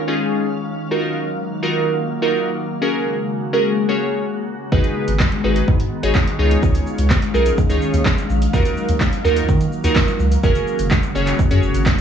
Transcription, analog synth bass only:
4.72 G#1
5.08 G#1
5.44 G#1
5.68 G#2
6.03 G#1
6.39 C#2
6.63 C#2
6.98 C#2
7.34 B1
7.70 C#2
7.94 D#2
8.29 A#1
8.53 D#2
8.89 D#2
9.25 D#2
9.49 D#3
9.84 D#2
10.20 C#2
10.44 F#1
10.79 F#1
11.15 F#1
11.51 F#2
11.63 F#1
11.75 G#1

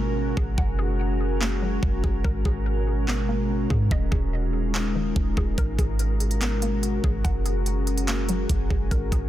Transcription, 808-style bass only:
Already playing: G#1
0.37 G#1
0.58 F#1
1.83 F#1
2.04 F#1
2.25 G#1
2.45 G#1
3.70 G#2
3.91 D#1
4.12 D#1
5.16 D#1
5.37 D#1
5.58 G#1
5.79 G#1
7.04 G#1
7.25 F#1
8.50 F#1
8.70 F#1
8.91 G#1
9.12 G#1

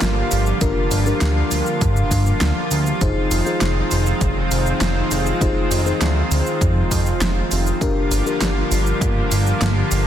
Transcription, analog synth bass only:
0.01 G1
0.32 G1
0.61 G1
0.91 G1
1.21 D2
1.52 D2
1.81 G2
2.11 G2
2.41 D2
2.71 D2
3.01 F1
3.31 F1
3.61 F1
3.91 F1
4.21 F1
4.51 F1
4.81 F1
5.11 F1
5.41 F1
5.71 F1
6.01 D2
6.31 D2
6.61 F2
6.91 F2
7.21 F1
7.51 F1
7.81 G1
8.11 G1
8.41 G1
8.71 G1
9.01 G1
9.31 G1
9.61 G1
9.91 G1

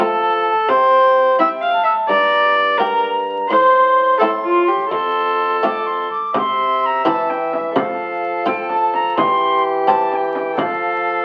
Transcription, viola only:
0.00 A4
0.69 C5
1.39 E5
1.61 F5
1.84 E5
2.09 D5
2.78 A#4
3.49 C5
4.19 A4
4.44 F4
4.68 G4
4.90 A4
6.34 E5
7.75 A4
9.17 G4
10.57 A4

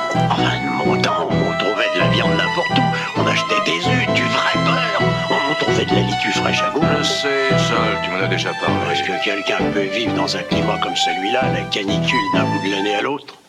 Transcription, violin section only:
Already playing: B5
0.38 A5
1.30 G5
1.77 B5
3.08 D#6
3.15 C6
4.00 B5
4.07 C6
4.98 B5
5.89 A5
6.82 G5
7.28 B5
7.75 A5
8.20 G5
8.44 A5
8.68 G5
9.16 E5
9.61 D5
10.15 E5
10.24 D5
10.33 C5
10.42 D5
10.52 E5
10.63 F#5
10.87 G5
10.97 G5
11.09 F#5
11.20 G5
12.10 B5
12.26 B5
12.33 A5
12.80 G5

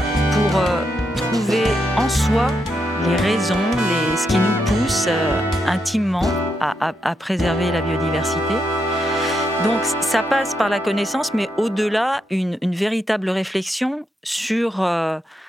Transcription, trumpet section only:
0.00 D4 B4 F#5 G5
0.52 D4 G4 B4 E5
0.69 D#4 A#4 B4
1.20 A#3 D#4 B4
1.50 B3 D4 G4
2.18 F#3 B3 D4 A4
2.65 G3 E4 A4 B4
2.69 D4
3.20 B3 E4 G4 D5
3.76 A3 E4 F#4 B4
4.33 E4 A4 B4 F#5
4.59 D5
4.73 B3 F#4 A4 E5
6.23 D4 G4 B4 E5
7.41 D4 G4 B4 E5

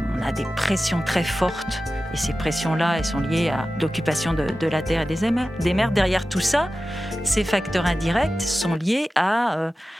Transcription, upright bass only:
0.00 A1
1.67 A1
2.23 E1
3.18 A1
4.49 G1
5.61 D2
5.80 C2
5.98 G1
7.67 G1
8.23 G2

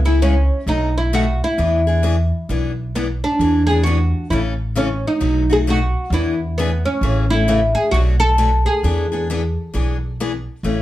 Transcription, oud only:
0.06 E4
0.22 C#4
0.69 D#4
0.98 E4
1.14 F#4
1.44 E4
2.95 B3
3.24 D4
3.67 G#4
3.83 F#4
4.30 E4
4.77 C#4
5.07 D#4
5.53 G#4
5.70 F#4
6.14 E4
6.58 B3
6.85 C#4
7.30 E4
7.75 G#4
7.91 F#4
8.20 A4
8.66 G#4

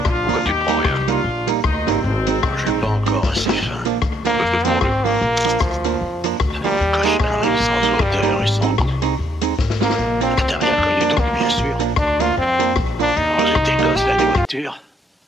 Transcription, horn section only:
0.07 D4 F4
0.47 D#4 G4
1.09 D4 F4
1.66 A#3 D#4
1.89 G#3 C4

